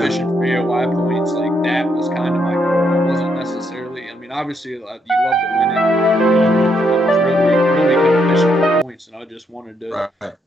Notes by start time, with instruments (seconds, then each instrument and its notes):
Already playing: analog synth pad F3 G4
0.04 analog synth pad D4 D#4
1.80 analog synth pad F3 C#4 C5
5.10 synth keys F#5
5.32 analog synth pad F3 A3 E4 G4, synth keys G5
5.76 synth keys E5
6.20 synth keys C5
7.08 analog synth pad D4 D#4, synth keys D5
7.52 synth keys C5
7.96 synth keys A#4
8.62 synth keys D#5